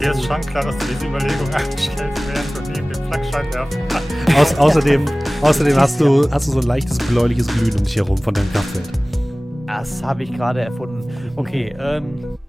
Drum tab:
HH |x-----------x-----------x-----------x-----------x-----------x-----------x-----------x---x---x---|x---x---x---x-----------x-----------x-----------x---x---x---x-----x-----x-----------x-----------|x-----------x-----------x-----------x-----------x-----------x-----------x-----------x---x---x---|x---x---x---x-----------x-----------o-----------x--x--x--x--x--x--x--x--------------------------|
CP |------------------------------------------------x-----------------------------x-----------------|------------------------------------x-----------x-----------------------------------------------|------------------------------------------------x-----------------------------x-----------------|------------------------------------x-----------x-----------------------------------------------|
SD |------------------------------------------------o-----------------------------o-----------------|------------------------------------o-----------o-----------------------------------------------|------------------------------------------------o-----------------------------o-----------------|------------------------r-----------o-----------o-----------------------------------------------|
BD |------------------------------------------------------------------------------------------------|------------------------------------------------------------------------------------------------|------------------------------------------------------------------------------------------------|------------------------------------------------------------------------------------------------|

HH |x-----------x-----------x-----------x-----------x-----------x-----------x-----------x---x---x---|x---x---x---x-----------x-----------x-----------x---x---x---x-----x-----x-----------x-----------|------------------------------------------------------------------------------------------------|------------------------------------------------------------------------------------------------|
CP |------------------------------------------------x-----------------------------x-----------------|------------------------------------x-----------x-----------------------------------------------|------------------------------------------------------------------------------------------------|------------------------------------------------------------------------------------------------|
SD |------------------------------------------------o-----------------------------o-----------------|------------------------------------o-----------o-----------------------------------------------|------------------------------------------------------------------------------------------------|------------------------------------------------------------------------------------------------|
BD |------------------------------------------------------------------------------------------------|o-----------------o-----------------o-----------------------------------o-----------o-----------|------------------------------------------------------------------------------------------------|------------------------------------------------------------------------------------------------|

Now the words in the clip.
Dir ist schon klar, dass du diese Überlegung anstellst, während du neben dem Flakscheinwerfer. Aus, außerdem außerdem hast du, hast du so ein leichtes bläuliches Glühen um dich herum von deinem Kraftfeld. Das habe ich gerade erfunden. Okay, ähm,